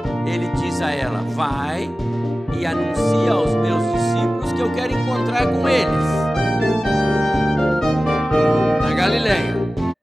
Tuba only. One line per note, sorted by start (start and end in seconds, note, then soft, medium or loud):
0.05 0.45 A#2 medium
0.53 0.94 F2 medium
1.02 1.42 A#2 medium
1.51 1.91 F2 medium
1.99 2.39 A#2 medium
2.47 2.88 F2 medium
2.96 3.33 A2 medium
3.45 3.85 A2 medium
3.94 4.34 A#2 medium
4.42 4.82 F2 medium
4.91 5.31 A#2 medium
5.40 5.80 F2 medium
5.88 6.28 D#2 medium
6.37 6.77 A#1 medium
6.84 7.25 D2 medium
7.34 7.74 D2 medium
7.83 8.23 D#2 medium
8.31 8.71 A#1 loud
8.80 9.20 D#2 medium
9.29 9.69 A#1 loud
9.76 9.95 F2 loud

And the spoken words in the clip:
ele diz a ela: Vai e anuncia aos meus discípulos que eu quero encontrar com eles na Galileia.